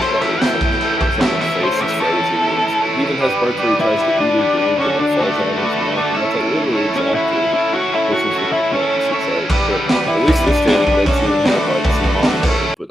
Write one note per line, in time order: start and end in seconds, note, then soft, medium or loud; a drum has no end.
0.00 0.40 A2 loud
0.00 0.41 E3 loud
0.00 0.41 A3 medium
0.00 0.43 C#4 loud
0.00 0.28 E4 medium
0.00 0.28 A4 medium
0.00 0.21 C5 loud
0.00 0.29 C#5 medium
0.00 crash medium
0.05 0.44 E4 loud
0.21 0.41 E5 loud
0.21 crash medium
0.40 1.01 A2 loud
0.40 0.79 E3 loud
0.40 0.81 A3 loud
0.40 0.82 C#4 loud
0.40 0.67 E4 medium
0.40 0.83 E4 loud
0.40 0.68 A4 medium
0.40 0.68 E5 medium
0.40 1.19 G5 medium
0.40 snare loud
0.40 crash medium
0.61 kick loud
0.61 crash medium
0.71 snare soft
0.80 1.21 E3 medium
0.80 1.03 A3 medium
0.80 1.02 C#4 medium
0.80 1.07 E4 medium
0.80 0.99 E4 medium
0.80 1.08 A4 medium
0.80 1.08 E5 medium
0.80 crash medium
1.00 1.22 A3 medium
1.00 1.23 C#4 medium
1.00 1.24 E4 medium
1.00 kick medium
1.00 crash medium
1.18 1.60 E3 medium
1.18 1.47 E4 medium
1.18 1.46 A4 medium
1.18 1.47 C#5 medium
1.18 1.40 E5 medium
1.18 snare loud
1.18 crash medium
1.23 1.43 A3 medium
1.23 1.41 C#4 medium
1.23 1.40 E4 medium
1.41 1.61 A3 medium
1.41 1.61 C#4 medium
1.41 1.63 E4 medium
1.41 1.61 E5 medium
1.41 snare soft
1.41 crash medium
1.59 1.98 A2 medium
1.59 2.00 E3 loud
1.59 2.00 A3 loud
1.59 2.01 C#4 loud
1.59 1.87 E4 medium
1.59 1.87 A4 medium
1.59 1.87 C#5 medium
1.63 2.02 E4 loud
1.63 1.82 C5 loud
1.81 2.00 E5 loud
1.99 2.60 A2 loud
1.99 2.39 E3 loud
1.99 2.41 A3 loud
1.99 2.42 C#4 loud
1.99 2.27 E4 medium
1.99 2.43 E4 loud
1.99 2.78 A4 loud
1.99 2.27 A4 medium
1.99 2.27 C#5 medium
2.41 2.78 E3 medium
2.41 2.62 A3 medium
2.41 2.60 C#4 medium
2.41 2.67 E4 medium
2.41 2.59 E4 medium
2.41 2.68 A4 medium
2.41 2.67 E5 medium
2.60 2.79 A3 medium
2.60 2.80 C#4 medium
2.60 2.82 E4 medium
2.79 3.18 E3 medium
2.79 3.01 A3 medium
2.79 3.00 C#4 medium
2.79 3.07 E4 loud
2.79 2.98 E4 loud
2.79 3.07 A4 medium
2.79 3.07 C#5 loud
2.99 3.20 A3 medium
2.99 3.19 C#4 medium
2.99 3.18 E4 medium
3.19 3.57 G3 medium
3.19 3.60 B3 loud
3.19 3.46 D4 loud
3.19 3.60 D4 loud
3.19 3.46 G4 medium
3.19 3.47 B4 loud
3.19 3.61 B4 loud
3.58 3.97 G3 loud
3.58 4.00 B3 loud
3.58 3.85 D4 medium
3.58 3.98 D4 loud
3.58 3.85 G4 medium
3.58 3.86 D5 loud
3.62 4.00 B4 loud
3.80 4.17 E4 loud
3.97 4.37 G3 medium
3.97 4.19 B3 medium
3.97 4.24 D4 medium
3.97 4.21 D4 medium
3.97 4.25 G4 medium
3.97 4.25 B4 medium
4.02 4.17 B4 medium
4.18 4.39 B3 medium
4.18 4.78 D4 loud
4.18 4.41 B4 medium
4.22 4.39 D4 medium
4.38 4.77 G3 medium
4.38 4.59 B3 medium
4.38 4.65 D4 medium
4.38 4.60 D4 medium
4.38 4.65 G4 medium
4.38 4.57 B4 medium
4.38 4.65 D5 medium
4.58 4.78 B3 medium
4.58 4.78 D4 medium
4.58 4.77 B4 medium
4.77 5.16 D3 loud
4.77 4.99 C#4 loud
4.77 5.18 D4 loud
4.77 5.05 D4 medium
4.77 5.19 F#4 medium
4.77 5.06 F#4 medium
4.77 5.21 A4 loud
4.77 5.06 A4 medium
5.00 5.19 D4 loud
5.17 5.55 D3 loud
5.17 6.13 A3 medium
5.17 5.44 D4 medium
5.17 5.56 D4 loud
5.17 5.44 F#4 medium
5.17 5.58 F#4 loud
5.17 5.44 A4 medium
5.21 5.59 A4 loud
5.56 5.94 D3 medium
5.56 5.83 D4 medium
5.56 5.79 D4 medium
5.56 5.83 F#4 medium
5.56 5.77 F#4 medium
5.56 5.76 A4 medium
5.56 5.84 B4 medium
5.76 5.95 D4 medium
5.76 5.97 F#4 medium
5.76 5.98 A4 medium
5.76 5.95 B5 medium
5.95 6.14 D3 medium
5.95 6.16 D4 loud
5.95 6.15 D4 medium
5.95 6.16 F#4 medium
5.95 6.15 F#4 medium
5.95 6.16 A4 loud
5.95 6.14 A4 medium
5.95 6.15 A5 medium
6.14 6.35 A3 medium
6.14 6.63 C#4 medium
6.14 6.35 C#4 medium
6.14 6.36 E4 medium
6.14 6.63 E4 medium
6.14 6.37 A4 loud
6.14 6.64 A4 loud
6.14 6.35 E5 medium
6.18 6.33 A2 medium
6.34 6.73 A2 medium
6.34 6.74 A3 loud
6.34 6.75 C#4 medium
6.34 6.76 E4 loud
6.34 6.77 A4 loud
6.73 7.33 A2 loud
6.73 7.12 A3 loud
6.73 7.00 C#4 medium
6.73 7.14 C#4 loud
6.73 7.01 E4 medium
6.73 7.14 E4 loud
6.73 7.01 A4 loud
6.77 7.15 A4 loud
6.96 7.14 C#4 medium
7.10 7.52 A3 medium
7.10 7.39 C#4 medium
7.10 7.40 E4 medium
7.10 7.39 F#4 medium
7.15 7.34 C#4 medium
7.15 7.51 E4 loud
7.15 7.33 E4 medium
7.15 7.31 A4 medium
7.32 7.54 C#4 medium
7.32 7.54 E4 medium
7.32 7.56 A4 medium
7.53 7.92 A3 medium
7.53 7.80 C#4 medium
7.53 7.75 C#4 medium
7.53 7.74 E4 loud
7.53 7.80 E4 medium
7.53 7.73 E4 medium
7.53 7.81 A4 medium
7.53 7.71 A4 medium
7.72 7.92 C#4 medium
7.72 7.93 E4 medium
7.72 7.93 F#4 loud
7.72 7.94 A4 medium
7.92 8.30 A2 loud
7.92 8.32 A3 medium
7.92 8.19 C#4 medium
7.92 8.32 C#4 loud
7.92 8.19 E4 medium
7.92 8.11 E4 loud
7.92 8.32 E4 loud
7.92 8.19 A4 medium
7.92 8.33 A4 loud
8.12 8.49 F#4 loud
8.31 8.90 A2 loud
8.31 8.70 A3 loud
8.31 8.71 C#4 loud
8.31 8.59 C#4 medium
8.31 8.73 E4 loud
8.31 8.74 A4 loud
8.31 8.60 A4 medium
8.35 8.60 E4 medium
8.52 8.72 E4 loud
8.71 9.10 A3 medium
8.71 8.94 C#4 medium
8.71 9.08 C#4 medium
8.71 8.99 C#4 medium
8.71 8.93 E4 medium
8.71 8.99 E4 medium
8.71 8.91 A4 medium
8.71 8.99 A4 medium
8.92 9.11 C#4 medium
8.92 9.12 E4 medium
8.92 9.13 A4 medium
9.11 9.48 A3 medium
9.11 9.37 C#4 medium
9.11 9.33 C#4 medium
9.11 9.37 E4 medium
9.11 9.32 E4 medium
9.11 9.38 A4 medium
9.11 9.30 A4 medium
9.31 9.50 C#4 medium
9.31 9.50 E4 medium
9.31 9.49 A4 medium
9.49 9.87 G3 medium
9.49 9.90 B3 loud
9.49 9.75 D4 loud
9.49 9.89 D4 medium
9.49 9.76 G4 medium
9.49 9.76 B4 loud
9.49 9.91 B4 loud
9.49 kick loud
9.49 crash loud
9.87 10.27 G3 medium
9.87 10.29 B3 loud
9.87 10.14 D4 loud
9.87 10.29 D4 loud
9.87 10.15 G4 medium
9.87 10.15 B4 loud
9.87 snare loud
9.87 open hi-hat medium
9.92 10.30 B4 loud
10.08 10.46 E4 loud
10.28 10.66 G3 medium
10.28 10.49 B3 medium
10.28 10.55 D4 medium
10.28 10.51 D4 medium
10.28 10.55 G4 medium
10.28 10.55 B4 medium
10.28 10.48 B4 medium
10.28 kick loud
10.28 open hi-hat medium
10.38 snare soft
10.46 11.02 D4 loud
10.46 10.69 B4 medium
10.46 kick medium
10.51 10.68 B3 medium
10.51 10.67 D4 medium
10.67 11.05 G3 medium
10.67 10.87 B3 medium
10.67 10.88 D4 medium
10.67 10.94 D4 medium
10.67 10.95 G4 medium
10.67 10.95 B4 medium
10.67 10.85 B4 medium
10.67 snare loud
10.67 open hi-hat medium
10.86 11.06 B3 medium
10.86 11.06 D4 medium
10.86 11.05 B4 medium
10.86 kick medium
11.05 11.43 D3 medium
11.05 11.25 C#4 loud
11.05 11.44 D4 loud
11.05 11.46 F#4 loud
11.05 11.48 A4 loud
11.05 kick loud
11.05 open hi-hat medium
11.09 11.34 D4 medium
11.09 11.34 F#4 medium
11.09 11.35 A4 medium
11.28 11.47 D4 loud
11.44 11.83 D3 loud
11.44 12.41 A3 medium
11.44 11.84 D4 loud
11.44 11.72 D4 medium
11.44 11.85 F#4 loud
11.44 11.73 F#4 medium
11.44 11.73 B4 medium
11.44 snare loud
11.44 open hi-hat medium
11.48 11.88 A4 loud
11.84 12.22 D3 medium
11.84 12.11 D4 medium
11.84 12.07 D4 medium
11.84 12.05 F#4 medium
11.84 12.12 F#4 medium
11.84 12.12 B4 medium
11.84 kick loud
11.84 open hi-hat medium
11.88 12.04 A4 medium
12.04 12.24 D4 medium
12.04 12.25 F#4 medium
12.04 12.27 A4 medium
12.04 12.24 A5 medium
12.04 kick medium
12.23 12.42 D3 medium
12.23 12.43 D4 medium
12.23 12.44 D4 loud
12.23 12.44 F#4 medium
12.23 12.45 A4 loud
12.23 snare loud
12.23 open hi-hat medium
12.27 12.45 F#4 medium
12.27 12.43 A4 medium
12.27 12.44 F#5 medium
12.43 12.64 A3 medium
12.43 12.64 C#4 medium
12.43 12.74 C#4 medium
12.43 12.66 E4 medium
12.43 12.74 E4 medium
12.43 12.66 A4 loud
12.43 12.74 A4 loud
12.43 kick loud
12.43 crash loud
12.47 12.63 A2 medium
12.47 12.64 C#5 medium
12.63 12.74 A2 medium
12.63 12.74 A3 medium
12.63 12.74 C#4 loud
12.63 12.74 E4 loud
12.63 12.74 A4 loud